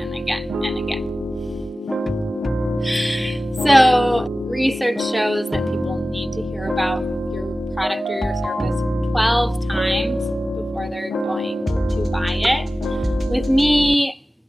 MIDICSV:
0, 0, Header, 1, 4, 480
1, 0, Start_track
1, 0, Key_signature, -5, "minor"
1, 0, Tempo, 769231
1, 1526, Time_signature, 4, 2, 24, 8
1, 8700, End_track
2, 0, Start_track
2, 0, Title_t, "Tine electric piano"
2, 0, Program_c, 0, 4
2, 0, Control_c, 0, 64, 127
2, 0, Note_on_c, 0, 56, 80
2, 0, Note_on_c, 0, 60, 71
2, 0, Note_on_c, 0, 63, 71
2, 0, Note_on_c, 0, 65, 73
2, 0, Note_on_c, 0, 72, 86
2, 84, Note_off_c, 0, 56, 0
2, 88, Note_off_c, 0, 60, 0
2, 91, Note_off_c, 0, 63, 0
2, 95, Note_off_c, 0, 65, 0
2, 98, Note_off_c, 0, 72, 0
2, 312, Note_on_c, 0, 56, 85
2, 318, Note_on_c, 0, 60, 72
2, 324, Note_on_c, 0, 63, 74
2, 332, Note_on_c, 0, 65, 74
2, 339, Note_on_c, 0, 68, 92
2, 899, Note_off_c, 0, 56, 0
2, 903, Note_off_c, 0, 60, 0
2, 906, Note_off_c, 0, 63, 0
2, 909, Note_off_c, 0, 65, 0
2, 913, Note_off_c, 0, 68, 0
2, 1170, Note_on_c, 0, 56, 83
2, 1177, Note_on_c, 0, 60, 82
2, 1183, Note_on_c, 0, 63, 75
2, 1191, Note_on_c, 0, 65, 74
2, 1198, Note_on_c, 0, 72, 93
2, 1420, Note_off_c, 0, 56, 0
2, 1423, Note_off_c, 0, 60, 0
2, 1426, Note_off_c, 0, 63, 0
2, 1430, Note_off_c, 0, 65, 0
2, 1434, Note_off_c, 0, 72, 0
2, 1512, Note_on_c, 0, 56, 79
2, 1519, Note_on_c, 0, 61, 75
2, 1526, Note_on_c, 0, 63, 75
2, 1532, Control_c, 0, 64, 0
2, 1532, Note_on_c, 0, 65, 70
2, 1539, Note_on_c, 0, 72, 94
2, 1642, Control_c, 0, 64, 127
2, 2006, Note_off_c, 0, 56, 0
2, 2009, Note_off_c, 0, 61, 0
2, 2013, Note_off_c, 0, 63, 0
2, 2016, Note_off_c, 0, 65, 0
2, 2019, Note_off_c, 0, 72, 0
2, 2232, Note_on_c, 0, 56, 88
2, 2240, Note_on_c, 0, 61, 78
2, 2247, Note_on_c, 0, 63, 74
2, 2253, Note_on_c, 0, 65, 76
2, 2261, Note_on_c, 0, 66, 70
2, 2300, Note_off_c, 0, 66, 0
2, 2300, Note_on_c, 0, 68, 96
2, 2820, Note_off_c, 0, 56, 0
2, 2823, Note_off_c, 0, 61, 0
2, 2827, Note_off_c, 0, 63, 0
2, 2830, Note_off_c, 0, 65, 0
2, 2854, Note_off_c, 0, 68, 0
2, 3094, Note_on_c, 0, 56, 87
2, 3101, Note_on_c, 0, 61, 72
2, 3107, Note_on_c, 0, 63, 79
2, 3114, Note_on_c, 0, 65, 75
2, 3120, Note_on_c, 0, 72, 92
2, 3342, Note_off_c, 0, 56, 0
2, 3345, Note_off_c, 0, 61, 0
2, 3348, Note_off_c, 0, 63, 0
2, 3352, Note_off_c, 0, 65, 0
2, 3355, Note_off_c, 0, 72, 0
2, 3435, Note_on_c, 0, 56, 77
2, 3441, Note_on_c, 0, 60, 71
2, 3449, Note_on_c, 0, 63, 74
2, 3454, Control_c, 0, 64, 0
2, 3455, Note_on_c, 0, 65, 68
2, 3462, Note_on_c, 0, 72, 85
2, 3575, Control_c, 0, 64, 127
2, 3927, Note_off_c, 0, 56, 0
2, 3930, Note_off_c, 0, 60, 0
2, 3934, Note_off_c, 0, 63, 0
2, 3937, Note_off_c, 0, 65, 0
2, 3941, Note_off_c, 0, 72, 0
2, 4153, Note_on_c, 0, 56, 82
2, 4160, Note_on_c, 0, 60, 77
2, 4166, Note_on_c, 0, 63, 76
2, 4174, Note_on_c, 0, 65, 83
2, 4180, Note_on_c, 0, 72, 94
2, 4740, Note_off_c, 0, 56, 0
2, 4744, Note_off_c, 0, 60, 0
2, 4747, Note_off_c, 0, 63, 0
2, 4751, Note_off_c, 0, 65, 0
2, 4753, Note_off_c, 0, 72, 0
2, 4886, Note_on_c, 0, 75, 66
2, 5018, Note_off_c, 0, 75, 0
2, 5026, Note_on_c, 0, 77, 70
2, 5121, Note_off_c, 0, 77, 0
2, 5126, Note_on_c, 0, 80, 72
2, 5258, Note_off_c, 0, 80, 0
2, 5266, Note_on_c, 0, 84, 66
2, 5353, Note_on_c, 0, 56, 82
2, 5362, Note_on_c, 0, 61, 75
2, 5367, Note_on_c, 0, 63, 73
2, 5372, Control_c, 0, 64, 0
2, 5375, Note_on_c, 0, 65, 73
2, 5381, Note_on_c, 0, 71, 69
2, 5420, Note_off_c, 0, 71, 0
2, 5422, Note_on_c, 0, 72, 87
2, 5482, Control_c, 0, 64, 127
2, 5493, Note_off_c, 0, 84, 0
2, 5846, Note_off_c, 0, 56, 0
2, 5850, Note_off_c, 0, 61, 0
2, 5853, Note_off_c, 0, 63, 0
2, 5857, Note_off_c, 0, 65, 0
2, 5881, Note_off_c, 0, 72, 0
2, 6074, Note_on_c, 0, 56, 83
2, 6080, Note_on_c, 0, 61, 76
2, 6086, Note_on_c, 0, 63, 76
2, 6094, Note_on_c, 0, 65, 77
2, 6100, Note_on_c, 0, 73, 97
2, 6660, Note_off_c, 0, 56, 0
2, 6664, Note_off_c, 0, 61, 0
2, 6667, Note_off_c, 0, 63, 0
2, 6670, Note_off_c, 0, 65, 0
2, 6674, Note_off_c, 0, 73, 0
2, 6932, Note_on_c, 0, 56, 82
2, 6938, Note_on_c, 0, 61, 76
2, 6945, Note_on_c, 0, 63, 75
2, 6952, Note_on_c, 0, 65, 83
2, 6958, Note_on_c, 0, 72, 92
2, 7181, Note_off_c, 0, 56, 0
2, 7184, Note_off_c, 0, 61, 0
2, 7187, Note_off_c, 0, 63, 0
2, 7191, Note_off_c, 0, 65, 0
2, 7194, Note_off_c, 0, 72, 0
2, 7273, Note_on_c, 0, 56, 84
2, 7280, Note_on_c, 0, 60, 71
2, 7286, Note_on_c, 0, 63, 69
2, 7292, Note_on_c, 0, 65, 76
2, 7293, Control_c, 0, 64, 0
2, 7300, Note_on_c, 0, 70, 75
2, 7340, Note_off_c, 0, 70, 0
2, 7341, Note_on_c, 0, 72, 90
2, 7385, Control_c, 0, 64, 127
2, 7766, Note_off_c, 0, 56, 0
2, 7770, Note_off_c, 0, 60, 0
2, 7773, Note_off_c, 0, 63, 0
2, 7776, Note_off_c, 0, 65, 0
2, 7800, Note_off_c, 0, 72, 0
2, 7994, Note_on_c, 0, 56, 87
2, 8001, Note_on_c, 0, 60, 79
2, 8008, Note_on_c, 0, 63, 77
2, 8014, Note_on_c, 0, 65, 74
2, 8021, Note_on_c, 0, 72, 90
2, 8580, Note_off_c, 0, 56, 0
2, 8584, Note_off_c, 0, 60, 0
2, 8588, Note_off_c, 0, 63, 0
2, 8591, Note_off_c, 0, 65, 0
2, 8594, Note_off_c, 0, 72, 0
2, 8700, End_track
3, 0, Start_track
3, 0, Title_t, "Upright bass"
3, 0, Program_c, 1, 32
3, 0, Note_on_c, 1, 29, 93
3, 1021, Note_off_c, 1, 29, 0
3, 1286, Note_on_c, 1, 32, 98
3, 1409, Note_off_c, 1, 32, 0
3, 1526, Note_on_c, 1, 34, 98
3, 2941, Note_off_c, 1, 34, 0
3, 3446, Note_on_c, 1, 29, 98
3, 4861, Note_off_c, 1, 29, 0
3, 5126, Note_on_c, 1, 32, 101
3, 5250, Note_off_c, 1, 32, 0
3, 5365, Note_on_c, 1, 34, 101
3, 6780, Note_off_c, 1, 34, 0
3, 7282, Note_on_c, 1, 29, 99
3, 8699, Note_off_c, 1, 29, 0
3, 8700, End_track
4, 0, Start_track
4, 0, Title_t, "Drums"
4, 7282, Note_on_c, 9, 36, 116
4, 7284, Note_on_c, 9, 42, 65
4, 7284, Note_on_c, 9, 82, 67
4, 7345, Note_off_c, 9, 36, 0
4, 7346, Note_off_c, 9, 42, 0
4, 7346, Note_off_c, 9, 82, 0
4, 7425, Note_on_c, 9, 82, 52
4, 7488, Note_off_c, 9, 82, 0
4, 7519, Note_on_c, 9, 82, 43
4, 7581, Note_off_c, 9, 82, 0
4, 7659, Note_on_c, 9, 82, 50
4, 7722, Note_off_c, 9, 82, 0
4, 7760, Note_on_c, 9, 42, 53
4, 7760, Note_on_c, 9, 82, 57
4, 7767, Note_on_c, 9, 37, 100
4, 7823, Note_off_c, 9, 42, 0
4, 7823, Note_off_c, 9, 82, 0
4, 7830, Note_off_c, 9, 37, 0
4, 7902, Note_on_c, 9, 82, 46
4, 7964, Note_off_c, 9, 82, 0
4, 8003, Note_on_c, 9, 82, 41
4, 8066, Note_off_c, 9, 82, 0
4, 8131, Note_on_c, 9, 36, 94
4, 8138, Note_on_c, 9, 82, 42
4, 8194, Note_off_c, 9, 36, 0
4, 8201, Note_off_c, 9, 82, 0
4, 8240, Note_on_c, 9, 42, 57
4, 8240, Note_on_c, 9, 82, 61
4, 8302, Note_off_c, 9, 42, 0
4, 8302, Note_off_c, 9, 82, 0
4, 8385, Note_on_c, 9, 82, 47
4, 8447, Note_off_c, 9, 82, 0
4, 8481, Note_on_c, 9, 82, 49
4, 8543, Note_off_c, 9, 82, 0
4, 8700, End_track
0, 0, End_of_file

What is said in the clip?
and again and again. So, research shows that people need to hear about your product or your service 12 times before they're going to buy it. With me,